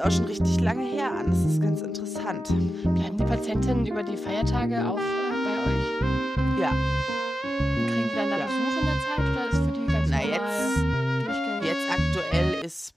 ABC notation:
X:1
M:9/8
L:1/16
Q:3/8=57
K:Bbdor
V:1 name="Trumpet"
z16 z2 | z8 z2 G2 B4 c2 | c6 d6 c4 B2 | z2 d2 B6 f2 d4 e2 |]
V:2 name="Tine electric piano"
[A,EG]4 z [A,EG]3 z [A,EG]4 z [A,EG]3 z | [B,EG]4 z [B,EG]3 z [B,EG]4 z [B,EG]3 z | z16 z2 | z16 z2 |]
V:3 name="Grand piano"
F2 E2 G2 F4 z2 E4 E2 | E2 C2 F2 E4 z2 C4 C2 | C4 B,2 D4 D2 C4 D2 | D4 B,2 C4 D2 D4 D2 |]
V:4 name="Fingered electric bass" clef=bass
F,, z F,,2 z3 F,, E,2 z4 F,, z F,, z | C,, z C,,2 z3 C,, B,,2 z4 C,, z C,, z | D,, z D,,2 z3 D,, B,,2 z4 D,, z D,, z | E,, z E,,2 z3 E,, C,2 z4 E,, z E,, z |]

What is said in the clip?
auch schon richtig lange her an. Das ist ganz interessant. Bleiben die Patientinnen über die Feiertage auch äh, bei euch? Ja. Und kriegen die dann da ja. Besuch in der Zeit oder ist für die ganz Na, normal jetzt, durchgängig? Jetzt aktuell ist